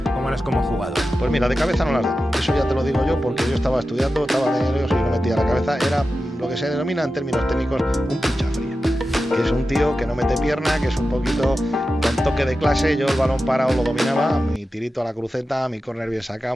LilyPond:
<<
  \new Staff \with { instrumentName = "Grand piano" } { \time 4/4 \key g \minor \tempo 4 = 99 <bes f' g'>16 r8 <bes f' g'>16 r2 r16 <bes f' g'>16 r8 | <d' ees' g'>16 r8 <d' ees' g'>16 r2 r16 <d' ees' g'>16 r8 | <c' f' a'>16 r8 <c' f' a'>16 r2. | <c' e' bes'>16 r8 <c' e' bes'>16 r2 r16 <c' e' bes'>16 r8 |
<bes f' g'>16 r8 <bes f' g'>16 r2 r16 <bes f' g'>16 r8 | <d' ees' g'>16 r8 <d' ees' g'>16 r2 r16 <d' ees' g'>16 r8 | }
  \new Staff \with { instrumentName = "Nylon-string guitar" } { \time 4/4 \key g \minor <g, f'>8 f8 f'8 f8 bes8 f'8 bes8 f'8 | <ees g'>8 bes8 g'8 bes8 d'8 g'8 d'8 g'8 | <f, f'>8 a8 f'8 a8 c'8 f'8 c'8 f'8 | <c e'>8 g8 d'16 e'16 g8 bes8 e'8 bes8 e'8 |
<g, d'>8 f8 d'8 f8 bes8 d'8 bes8 d'8 | <ees d'>8 g8 d'8 g8 bes8 d'8 bes8 d'8 | }
  \new Staff \with { instrumentName = "808-style bass" } { \clef bass \time 4/4 \key g \minor g,,8. f,,8 r16 g,,16 r16 g,,8. f,,16 r8 d,8 | ees,8. ees,8 r16 d,16 r4. r16 ees,8 | f,8. ees,8 r16 f,16 r2 r16 | c,8. c,8 r16 a,,16 r4. r16 f,,8 |
g,,8. f,,8 r16 g,,16 r16 g,,8. f,,16 r8 d,8 | ees,8. ees,8 r16 d,16 r4. r16 ees,8 | }
  \new DrumStaff \with { instrumentName = "Drums" } \drummode { \time 4/4 bd8. bd16 r8 <hc sn>16 bd16 r8 sn16 <bd ss>16 r8. <hc sn>16 | bd8. bd16 r8 <hc sn>16 bd16 r8 <bd sn>16 ss16 <hc sn>4 | bd8. bd16 r8 <hc sn>16 bd16 r4 r4 | <hh bd>8. bd16 hh8 <hc sn>16 bd16 hh8 <bd sn>16 ss16 <hc hh sn>4 |
<hh bd>8. bd16 hh8 <hc sn>16 bd16 hh8 sn16 <bd ss>16 hh8. <hc sn>16 | <hh bd>8. bd16 hh8 <hc sn>16 bd16 hh8 <bd sn>16 ss16 <hc hh sn>4 | }
>>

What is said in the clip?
¿Cómo eras como jugador? Pues mira, de cabeza no las daba. Eso ya te lo digo yo, porque yo estaba estudiando, estaba de ellos y no metía la cabeza. Era mm, lo que se denomina en términos técnicos un picha fría. Que es un tío que no mete pierna, que es un poquito con toque de clase. Yo el balón parado lo dominaba, mi tirito a la cruceta, mi corner bien sacado,